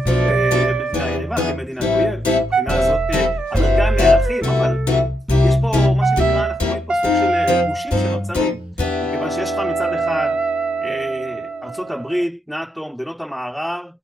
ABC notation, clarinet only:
X:1
M:4/4
L:1/8
Q:"Swing" 1/4=138
K:Em
V:1 name="Clarinet"
d6- d z | z3 f e3 d | c3 B A3 z | z3 f e2 z =f- |
=f6 z2 | e8- | e8 |]